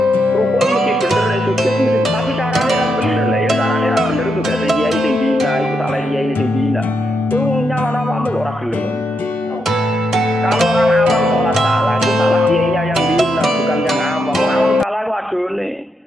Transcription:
Already playing: steel-string acoustic guitar G2, bouzouki G3 C5
0.13 steel-string acoustic guitar C3 G3 E4
0.61 steel-string acoustic guitar G3 E4, bouzouki B3 D5
1.01 bouzouki A3 C5
1.09 steel-string acoustic guitar A2, bouzouki E3 B4
1.58 steel-string acoustic guitar A3 C4 E4, bouzouki A3 C5
2.05 steel-string acoustic guitar E2, bouzouki A3 D5
2.53 steel-string acoustic guitar C3 A3 E4, bouzouki B3 D5
2.61 bouzouki C4 E5
2.69 bouzouki B3 D5
3.02 steel-string acoustic guitar A2
3.49 steel-string acoustic guitar A3 C4 E4, bouzouki C4 E5
3.97 steel-string acoustic guitar E2, bouzouki A3 D5
4.44 bouzouki A3 C5, steel-string acoustic guitar A3 C4 E4
4.68 bouzouki C4 E5
4.91 steel-string acoustic guitar A3 C4 E4, bouzouki A3 C5
5.40 steel-string acoustic guitar D3, bouzouki D3 G4
5.87 steel-string acoustic guitar A3 D4 F#5
6.35 steel-string acoustic guitar A2
6.82 steel-string acoustic guitar A3 D4 F#5
7.31 steel-string acoustic guitar D3
7.77 steel-string acoustic guitar A3 D4 F#5
8.25 steel-string acoustic guitar A2
8.73 steel-string acoustic guitar A3 D4 F#4
9.19 steel-string acoustic guitar A3 D4 F#4
9.66 steel-string acoustic guitar A2, bouzouki E3 A4
10.12 bouzouki F#3 A4, steel-string acoustic guitar A3 C4 E4
10.51 bouzouki B3 D5
10.59 steel-string acoustic guitar E2, bouzouki A3 C5
11.06 steel-string acoustic guitar C3 A3 E4, bouzouki B3 D5
11.53 steel-string acoustic guitar A2, bouzouki C4 E5
12.00 steel-string acoustic guitar A3 C4 E4, bouzouki A3 C5
12.47 steel-string acoustic guitar E2
12.94 steel-string acoustic guitar C3 A3 E4, bouzouki B3 D5
13.18 bouzouki C4 E5
13.40 steel-string acoustic guitar A3 E4, bouzouki B3 D5
13.87 steel-string acoustic guitar C3, bouzouki G3 D5
14.33 steel-string acoustic guitar G3 C4 E4, bouzouki C5
14.37 bouzouki A3
14.80 steel-string acoustic guitar G2

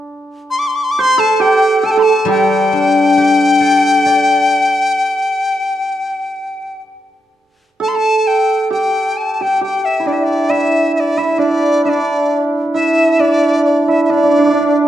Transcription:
Already playing: hammered dulcimer D4
0.50 dizi C6
0.59 dizi D6
0.67 dizi C6
0.75 dizi D6
0.84 dizi C6
0.91 dizi D6
0.99 hammered dulcimer C5, dizi C6
1.18 hammered dulcimer A4, dizi A5
1.40 hammered dulcimer G4, dizi G5
1.83 hammered dulcimer A4, dizi A5
1.91 dizi G5
1.97 hammered dulcimer A4, dizi C6
2.02 dizi A5
2.25 guzheng G3, hammered dulcimer G4
2.30 dizi G5
2.73 guzheng D4
3.17 guzheng G4
3.60 guzheng A4
4.06 guzheng D5
7.80 hammered dulcimer A4, dizi A5
7.88 dizi C6
7.96 dizi A5
8.27 dizi G5
8.70 hammered dulcimer G4, dizi G5
9.17 dizi A5
9.34 dizi A5
9.41 hammered dulcimer G4, dizi G5
9.61 hammered dulcimer G4, dizi G5
9.85 dizi E5
10.00 hammered dulcimer E4
10.06 hammered dulcimer D4, dizi D5
10.13 dizi E5
10.19 dizi E5
10.24 dizi D5
10.49 hammered dulcimer E4, dizi E5
10.95 dizi E5
11.00 dizi D5
11.17 hammered dulcimer E4, dizi E5
11.38 hammered dulcimer D4, dizi D5
11.85 hammered dulcimer D4, dizi E5
11.89 dizi D5
12.74 hammered dulcimer E4, dizi E5
13.19 hammered dulcimer D4, dizi D5
13.65 dizi D5
13.88 hammered dulcimer E4, dizi E5
14.04 dizi E5
14.10 hammered dulcimer D4, dizi D5
14.16 hammered dulcimer D4
14.23 hammered dulcimer D4
14.30 hammered dulcimer D4
14.38 hammered dulcimer D4
14.45 hammered dulcimer D4
14.53 hammered dulcimer D4
14.60 hammered dulcimer D4

